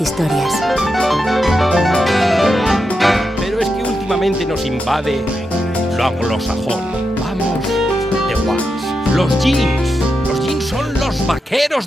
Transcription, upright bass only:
\new Staff \with { instrumentName = "Upright bass" } { \clef bass \time 4/4 \key g \minor \tempo 4 = 127 g,,4. d,4. f,4~ | f,4. d,4 a,,8 g,,4~ | g,,4. d,4. f,4~ | f,4. d,4 a,,8 g,,4~ |
g,,4. d,4. c,4~ | c,4. ees,4 bes,,8 a,,4 | }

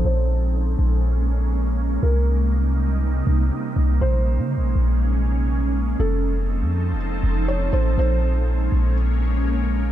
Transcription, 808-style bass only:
\new Staff \with { instrumentName = "808-style bass" } { \clef bass \time 4/4 \key bes \dorian \tempo 4 = 121 bes,,4. bes,,2~ bes,,8 | c,2~ c,8 c,8 r8 c,8 | bes,,8. des16. bes,,16. bes,,2~ bes,,8 | f,,4~ f,,16 f,8~ f,32 f,,8~ f,,32 f,,4 a,,8 |
bes,,4. bes,,2~ bes,,8 | }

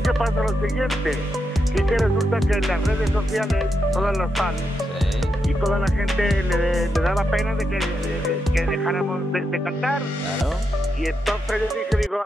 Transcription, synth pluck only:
\new Staff \with { instrumentName = "Synth pluck" } { \time 4/4 \key fis \phrygian \tempo 4 = 139 d''8. cis''2~ cis''16 b'4 | g'8. g'2.~ g'16 | e''8. d''2~ d''16 cis''4 | a'8. cis''2~ cis''16 b'4 |
d''8. cis''2~ cis''16 b'4 | g'8. g'2.~ g'16 | e''8. d''2~ d''16 cis''4 | }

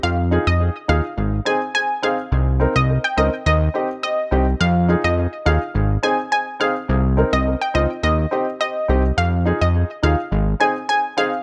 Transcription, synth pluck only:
\new Staff \with { instrumentName = "Synth pluck" } { \time 4/4 \key f \minor \tempo 4 = 105 f''16 r8 ees''16 r8 f''16 r8. aes''16 r16 aes''16 r16 f''16 r16 | r8. ees''16 r16 g''16 ees''16 r16 ees''8. r16 ees''8. r16 | f''16 r8 ees''16 r8 f''16 r8. aes''16 r16 aes''16 r16 f''16 r16 | r8. ees''16 r16 g''16 ees''16 r16 ees''8. r16 ees''8. r16 |
f''16 r8 ees''16 r8 f''16 r8. aes''16 r16 aes''16 r16 f''16 r16 | }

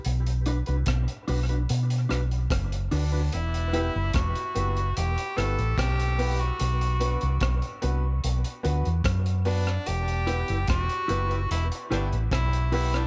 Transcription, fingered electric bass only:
\new Staff \with { instrumentName = "Fingered electric bass" } { \clef bass \time 4/4 \key e \minor \tempo 4 = 73 b,,8. c,16 b,,16 r16 b,,8 b,8 b,,8 fis,,8 d,8 | e,,8. fis,,16 e,,16 r16 fis,,8 e,,16 r16 g,,16 a,,16 b,,4 | b,,8. c,16 b,,16 r16 c,8 b,,16 r16 d,16 e,16 fis,4 | e,,8. fis,,16 e,,16 r16 fis,,8 e,,16 r16 g,,16 a,,16 b,,4 | }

